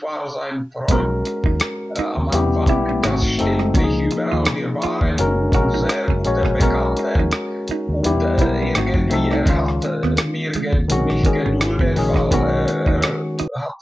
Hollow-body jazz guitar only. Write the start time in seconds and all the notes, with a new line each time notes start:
0.91 B3
1.27 muted hollow-body jazz guitar stroke
1.46 D#4
1.99 D#4
2.34 muted hollow-body jazz guitar stroke
2.69 E4
2.89 C#4
3.05 D#4
3.41 muted hollow-body jazz guitar stroke
3.60 D#4
3.75 C#4
4.12 muted hollow-body jazz guitar stroke
4.32 F4
4.83 F4
5.19 muted hollow-body jazz guitar stroke
5.54 F#4
5.74 D#4
6.10 C#4
6.27 muted hollow-body jazz guitar stroke
6.46 C#4
6.63 B3
6.99 muted hollow-body jazz guitar stroke
7.19 D#4
7.71 D#4
8.07 muted hollow-body jazz guitar stroke
8.42 E4
8.62 C#4
8.78 D#4
9.14 muted hollow-body jazz guitar stroke
9.33 D#4
9.49 C#4
9.85 muted hollow-body jazz guitar stroke
10.04 B3
10.56 G#3
10.92 muted hollow-body jazz guitar stroke
11.26 A#3
11.46 C#4
11.81 B3
11.97 muted hollow-body jazz guitar stroke
12.16 D#4
12.33 B3
12.69 muted hollow-body jazz guitar stroke
12.87 D#4
13.40 D#4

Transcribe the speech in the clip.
war sein Freund äh, am Anfang, das stimmt nicht überall. Wir waren nur sehr gute Bekannten und äh, irgendwie er hat äh, mir ge mich geduldet, weil äh, er hat